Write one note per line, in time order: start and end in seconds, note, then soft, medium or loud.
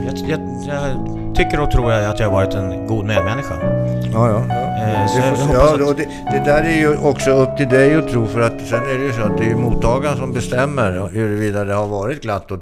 0.00 0.89 F#2 soft
0.00 0.89 C#4 soft
0.00 0.89 G#4 soft
0.00 0.92 G#5 medium
0.94 3.59 A1 soft
1.36 1.83 F#5 medium
1.82 2.28 D#5 medium
2.27 3.59 C#4 soft
2.27 3.59 B4 soft
2.27 3.17 E5 medium
3.16 3.62 C#5 medium
3.60 6.26 B1 soft
3.60 4.51 D5 medium
4.50 4.95 F#5 medium
4.95 6.26 C#4 soft
4.95 6.26 B4 soft
4.95 6.29 A5 medium
6.27 9.26 C#2 soft
6.27 7.23 F#5 medium
7.21 7.71 E5 medium
7.70 9.26 C#4 soft
7.70 9.26 G#4 soft
7.70 8.75 D#5 medium
8.73 9.29 C#5 medium
9.25 11.08 F#2 soft
9.25 11.08 D#3 soft
9.25 11.08 A3 soft
9.25 11.08 C#4 soft
9.25 11.08 F#4 soft
9.25 10.87 A4 medium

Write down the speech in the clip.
Jag, jag, jag tycker och tror att jag har varit en god medmänniska. Ja, ja. ja. Eh, det, får, ja att... det, det, där är ju också upp till dig att tro för att sen är det ju så att det är mottagaren som bestämmer huruvida det har varit glatt och